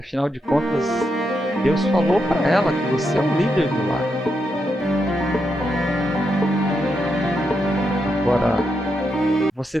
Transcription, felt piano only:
0.48 0.63 D#4 medium
0.75 0.82 G4 medium
0.88 0.96 F4 medium
1.01 1.16 D#4 medium
1.29 1.36 C4 medium
1.42 1.49 C4 medium
1.56 1.71 D#4 medium
1.83 1.91 C4 medium
1.97 2.04 C4 medium
2.10 2.25 D#4 medium
2.37 2.45 D4 medium
2.50 2.58 C4 medium
2.64 2.79 D#4 medium
2.91 2.98 G4 medium
3.04 3.12 F4 medium
3.17 3.33 D#4 medium
3.45 3.53 C4 medium
3.58 3.66 C4 medium
3.71 3.87 D#4 medium
3.99 4.06 C4 medium
4.12 4.20 C4 medium
4.26 4.41 D#4 medium
4.53 4.60 D4 medium
4.67 4.74 C4 medium
4.80 4.95 D4 medium
5.07 5.14 F4 medium
5.20 5.28 D#4 medium
5.33 5.49 D4 medium
5.60 5.68 B3 medium
5.73 5.81 B3 medium
5.87 6.03 D4 medium
6.15 6.22 B3 medium
6.28 6.36 B3 medium
6.42 6.57 D#4 medium
6.69 6.77 D4 medium
6.83 6.90 C4 medium
6.96 7.11 D4 medium
7.23 7.31 F4 medium
7.37 7.44 D#4 medium
7.50 7.65 D4 medium
7.77 7.85 B3 medium
7.90 7.98 B3 medium
8.05 8.20 D4 medium
8.32 8.40 B3 medium
8.45 8.52 B3 medium
8.58 8.73 D#4 medium
8.86 8.93 D4 medium
8.99 9.07 C4 medium
9.13 9.28 D#4 medium
9.40 9.47 G4 medium

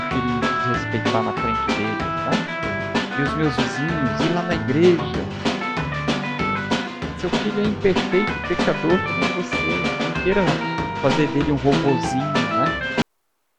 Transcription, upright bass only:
0.11 0.44 D2 medium
0.74 1.07 A1 medium
1.21 muted upright bass stroke medium
1.36 1.70 C2 medium
1.84 muted upright bass stroke medium
1.99 2.33 G1 medium
2.46 muted upright bass stroke medium
2.63 2.96 G1 medium
3.09 muted upright bass stroke medium
3.26 3.59 D2 medium
3.88 4.21 D2 medium
4.35 muted upright bass stroke medium
4.51 4.84 A1 medium
5.13 5.47 G1 medium
5.61 muted upright bass stroke medium
5.76 6.09 D2 medium
6.23 muted upright bass stroke medium
6.39 6.72 G1 medium
6.86 muted upright bass stroke medium
7.02 7.35 D2 medium
7.65 7.98 G1 medium
8.11 muted upright bass stroke medium
8.27 8.60 D2 medium
8.74 muted upright bass stroke medium
8.90 9.23 G1 medium
9.37 muted upright bass stroke medium
9.52 9.86 D2 medium
9.99 muted upright bass stroke medium
10.15 10.48 C2 medium
10.62 muted upright bass stroke medium
10.78 11.11 G1 medium
11.25 muted upright bass stroke medium
11.41 11.74 C2 medium
11.87 muted upright bass stroke medium
12.03 12.37 G1 medium
12.50 muted upright bass stroke medium
12.66 12.77 C2 medium
12.82 muted upright bass stroke medium
12.98 13.02 C2 medium

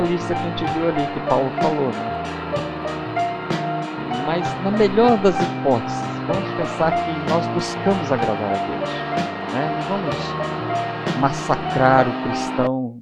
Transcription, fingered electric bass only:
0.20 0.64 A2 medium
0.67 1.11 G2 medium
1.14 1.58 D2 medium
1.62 1.91 G3 medium
2.08 2.53 E2 medium
2.56 3.00 D#2 medium
3.04 3.48 A#1 medium
3.50 3.79 D#3 medium
3.97 4.41 D2 medium
4.45 4.89 C2 medium
4.92 5.36 G2 medium
5.39 5.69 C3 medium
5.86 6.31 C2 medium
6.33 6.78 A#1 medium
6.81 7.25 F2 medium
7.29 7.58 A#2 medium
7.75 8.20 A1 medium
8.23 8.67 G1 medium
8.70 9.14 D2 medium
9.17 9.47 G2 medium
9.64 10.09 D2 medium
10.12 10.56 D#2 medium
10.59 11.04 A#1 medium
11.06 11.36 D#3 medium
11.53 11.98 D#2 medium

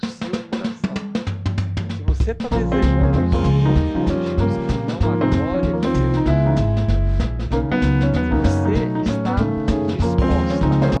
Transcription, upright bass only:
2.51 2.82 A#1 medium
2.82 3.12 C#2 medium
3.13 3.44 F2 medium
3.44 3.75 C#2 medium
3.75 3.94 D#2 medium
3.94 muted upright bass stroke soft
4.07 4.37 F2 medium
4.37 4.56 G2 medium
4.57 muted upright bass stroke soft
4.69 5.00 A#2 medium
5.00 5.31 G#2 medium
5.31 5.50 F2 medium
5.50 muted upright bass stroke soft
5.63 5.93 D#2 medium
5.94 6.25 C2 medium
6.25 6.56 C#2 medium
6.57 6.87 G#1 medium
6.88 7.18 F#1 medium
7.20 7.50 A#1 medium
7.51 7.68 B1 medium
7.70 muted upright bass stroke soft
7.81 8.12 C#2 medium
8.13 8.43 D#2 medium
8.44 8.74 F#2 loud
8.75 9.05 B2 medium
9.06 9.36 A2 medium
9.37 9.55 G#2 medium
9.56 muted upright bass stroke soft
9.68 9.98 F#2 loud
9.99 10.29 F2 medium
10.30 10.60 D#2 medium
10.61 10.92 C#2 medium
10.92 10.97 C2 medium

